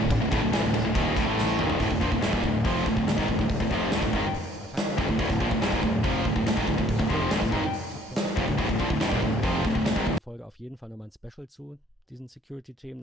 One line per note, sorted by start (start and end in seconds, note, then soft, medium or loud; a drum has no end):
0.00 0.19 D1 medium
0.00 0.17 D2 medium
0.00 0.17 A2 medium
0.00 1.76 D3 medium
0.00 1.76 A3 medium
0.00 1.76 D4 medium
0.00 1.76 A4 medium
0.11 kick loud
0.11 ride medium
0.20 0.31 D1 medium
0.20 0.30 D2 medium
0.20 0.30 A2 medium
0.31 0.41 D1 medium
0.31 0.40 D2 medium
0.31 0.40 A2 loud
0.31 kick loud
0.31 ride medium
0.41 0.52 D1 medium
0.41 0.52 D2 medium
0.41 0.51 A2 medium
0.52 0.62 A1 medium
0.52 0.62 A2 medium
0.52 0.63 E3 loud
0.52 snare loud
0.52 ride medium
0.63 0.73 D1 medium
0.63 0.72 D2 medium
0.63 0.73 A2 medium
0.74 0.84 D1 medium
0.74 0.83 D2 medium
0.74 0.83 A2 medium
0.74 ride medium
0.84 0.94 D1 medium
0.84 0.94 D2 medium
0.84 0.95 A2 medium
0.94 1.15 D#1 medium
0.94 1.14 D#2 medium
0.94 1.15 A#2 loud
0.94 1.16 D#3 loud
0.94 kick loud
0.94 ride loud
1.15 1.26 D1 medium
1.15 1.25 D2 medium
1.15 1.25 A2 loud
1.15 kick loud
1.15 ride medium
1.26 1.56 A1 loud
1.26 1.57 A2 medium
1.26 1.58 E3 medium
1.26 1.58 A3 loud
1.38 snare medium
1.57 1.78 D#1 medium
1.57 1.78 D#2 loud
1.57 1.79 A#2 loud
1.57 1.79 D#3 loud
1.57 mid tom loud
1.70 floor tom medium
1.79 1.90 D1 medium
1.79 1.88 D2 medium
1.79 1.88 A2 medium
1.79 kick medium
1.79 open hi-hat medium
1.89 2.00 D1 medium
1.89 1.99 D2 medium
1.89 2.00 A2 medium
1.89 kick medium
2.00 2.11 A#1 medium
2.00 2.10 A#2 medium
2.00 2.11 F3 medium
2.00 kick medium
2.11 2.22 D1 medium
2.11 2.20 D2 medium
2.11 2.21 A2 medium
2.11 kick medium
2.21 2.32 D1 medium
2.21 2.32 D2 medium
2.21 2.32 A2 medium
2.21 snare medium
2.21 open hi-hat soft
2.32 2.43 D#1 medium
2.32 2.42 D#2 medium
2.32 2.43 A#2 loud
2.32 kick medium
2.43 2.63 D1 medium
2.43 2.61 D2 medium
2.43 2.61 A2 medium
2.43 kick medium
2.64 2.84 F1 medium
2.64 2.85 F2 medium
2.64 2.85 C3 medium
2.64 2.86 F3 loud
2.64 kick medium
2.64 open hi-hat soft
2.86 2.96 D1 medium
2.86 2.96 D2 medium
2.86 2.96 A2 medium
2.86 kick medium
2.97 3.06 D1 medium
2.97 3.06 D2 medium
2.97 3.06 A2 medium
2.97 kick medium
3.07 3.17 D1 medium
3.07 3.16 D2 medium
3.07 3.18 A2 medium
3.07 snare loud
3.07 open hi-hat medium
3.17 3.28 G#1 medium
3.17 3.27 G#2 medium
3.17 3.28 D#3 loud
3.17 kick medium
3.28 3.38 D1 medium
3.28 3.37 D2 medium
3.28 3.38 A2 medium
3.28 kick medium
3.38 3.59 D1 medium
3.38 3.56 D2 medium
3.38 3.56 A2 medium
3.38 kick medium
3.49 kick medium
3.49 open hi-hat medium
3.60 3.70 D1 medium
3.60 3.70 D2 medium
3.60 3.71 A2 medium
3.60 kick medium
3.70 3.90 F1 medium
3.70 3.91 F2 medium
3.70 3.92 C3 medium
3.70 3.92 F3 loud
3.70 kick medium
3.91 4.02 D1 medium
3.91 4.01 D2 medium
3.91 4.01 A2 loud
3.91 snare medium
3.91 open hi-hat medium
4.02 4.12 D1 medium
4.02 4.12 D2 medium
4.02 4.13 A2 medium
4.02 kick medium
4.13 4.23 G#1 medium
4.13 4.23 G#2 medium
4.13 4.23 D#3 loud
4.13 kick medium
4.34 open hi-hat medium
4.77 snare loud
4.77 open hi-hat medium
4.97 5.08 F1 medium
4.97 5.07 F2 medium
4.97 5.08 C3 loud
4.97 kick loud
5.08 5.18 D1 medium
5.08 5.18 D2 medium
5.08 5.18 A2 medium
5.08 kick medium
5.19 5.29 D1 medium
5.19 5.28 D2 medium
5.19 5.29 A2 medium
5.19 kick medium
5.19 open hi-hat medium
5.30 5.40 D1 medium
5.30 5.40 D2 medium
5.30 5.40 A2 medium
5.30 kick medium
5.40 5.50 A#1 medium
5.40 5.50 A#2 medium
5.40 5.50 F3 medium
5.40 kick medium
5.50 5.61 D1 medium
5.50 5.60 D2 medium
5.50 5.61 A2 medium
5.50 kick medium
5.61 5.72 D1 medium
5.61 5.70 D2 medium
5.61 5.72 A2 loud
5.61 snare loud
5.61 open hi-hat soft
5.71 5.82 D#1 medium
5.71 5.82 D#2 medium
5.71 5.82 A#2 medium
5.71 kick medium
5.82 6.02 D1 medium
5.82 6.00 D2 medium
5.82 6.00 A2 medium
5.82 kick medium
6.03 6.24 F1 medium
6.03 6.24 F2 medium
6.03 6.24 C3 medium
6.03 6.25 F3 loud
6.03 kick medium
6.03 open hi-hat soft
6.25 6.35 D1 medium
6.25 6.34 D2 medium
6.25 6.35 A2 medium
6.25 kick medium
6.35 6.45 D1 medium
6.35 6.45 D2 medium
6.35 6.45 A2 medium
6.35 kick medium
6.46 6.56 D1 medium
6.46 6.56 D2 medium
6.46 6.57 A2 medium
6.46 snare loud
6.46 open hi-hat medium
6.56 6.67 G#1 medium
6.56 6.67 G#2 loud
6.56 6.67 D#3 medium
6.56 kick medium
6.67 6.78 D1 medium
6.67 6.76 D2 medium
6.67 6.76 A2 medium
6.67 kick medium
6.77 6.98 D1 medium
6.77 6.95 D2 medium
6.77 6.95 A2 medium
6.77 kick medium
6.89 kick medium
6.89 open hi-hat medium
6.98 7.09 D1 medium
6.98 7.08 D2 medium
6.98 7.09 A2 medium
6.98 kick medium
7.09 7.29 F1 medium
7.09 7.30 F2 medium
7.09 7.30 C3 medium
7.09 7.31 F3 loud
7.09 kick medium
7.30 7.40 D1 medium
7.30 7.40 D2 medium
7.30 7.40 A2 medium
7.30 snare loud
7.30 open hi-hat medium
7.41 7.52 D1 medium
7.41 7.50 D2 medium
7.41 7.52 A2 medium
7.41 kick medium
7.51 7.62 G#1 medium
7.51 7.62 G#2 medium
7.51 7.62 D#3 loud
7.51 kick medium
7.73 open hi-hat medium
8.16 snare loud
8.16 open hi-hat medium
8.36 8.47 F1 medium
8.36 8.47 F2 medium
8.36 8.47 C3 medium
8.36 kick loud
8.47 8.58 D1 medium
8.47 8.56 D2 medium
8.47 8.57 A2 medium
8.47 kick medium
8.57 8.68 D1 medium
8.57 8.67 D2 medium
8.57 8.68 A2 medium
8.57 kick medium
8.57 open hi-hat medium
8.68 8.79 D1 medium
8.68 8.78 D2 medium
8.68 8.80 A2 medium
8.68 kick medium
8.79 8.89 A#1 medium
8.79 8.89 A#2 medium
8.79 8.90 F3 medium
8.79 kick medium
8.90 8.99 D1 medium
8.90 8.99 D2 medium
8.90 9.00 A2 medium
8.90 kick medium
8.99 9.10 D1 medium
8.99 9.10 D2 medium
8.99 9.11 A2 medium
8.99 snare loud
8.99 open hi-hat medium
9.11 9.21 D#1 medium
9.11 9.21 D#2 medium
9.11 9.22 A#2 medium
9.11 kick medium
9.22 9.42 D1 medium
9.22 9.39 D2 medium
9.22 9.39 A2 medium
9.22 kick medium
9.43 9.63 F1 medium
9.43 9.63 F2 medium
9.43 9.64 C3 medium
9.43 9.64 F3 loud
9.43 kick medium
9.43 open hi-hat soft
9.64 9.74 D1 medium
9.64 9.73 D2 medium
9.64 9.73 A2 medium
9.64 kick medium
9.74 9.84 D1 medium
9.74 9.84 D2 medium
9.74 9.84 A2 medium
9.74 kick medium
9.85 9.95 D1 medium
9.85 9.95 D2 medium
9.85 9.96 A2 medium
9.85 snare loud
9.85 open hi-hat medium
9.96 10.06 G#1 medium
9.96 10.06 G#2 medium
9.96 10.06 D#3 medium
9.96 kick medium
10.06 10.16 D1 medium
10.06 10.16 D2 medium
10.06 10.17 A2 medium
10.06 kick medium